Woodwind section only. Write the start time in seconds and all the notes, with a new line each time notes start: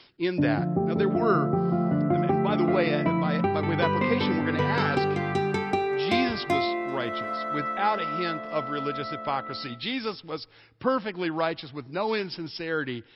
0.38 D3 F3 A3 E5
3.44 D3 G3 B3 G4
6.50 D3 F3 A3 E5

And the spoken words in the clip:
in that. Now there were, and, by the way, uh, by, by way of application, we're going to ask, Jesus was righteous without a hint of religious hypocrisy. Jesus was perfectly righteous with no insincerity.